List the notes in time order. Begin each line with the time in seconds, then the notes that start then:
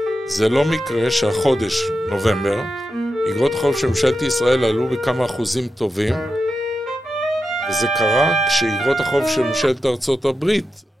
0.06 G4
0.48 A#4
0.69 C5
0.89 A#4
1.28 A4
1.51 G4
1.70 A4
2.08 A#4
2.29 G4
2.49 F4
2.92 A#3
3.14 A4
3.33 A#4
3.74 G4
3.94 A4
4.12 A#4
4.52 G4
4.71 A4
4.89 A#4
6.10 D#3
6.30 A4
6.48 A#4
6.87 C5
7.06 D5
7.23 D#5
7.45 F5
7.62 D5 G5
8.79 F5
9.20 D#4
9.42 D5
9.62 C5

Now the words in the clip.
זה לא מקרה שהחודש, נובמבר, אגרות החוב של ממשלת ישראל עלו בכמה אחוזים טובים, וזה קרה כשאגרות החוב של ממשלת ארצות הברית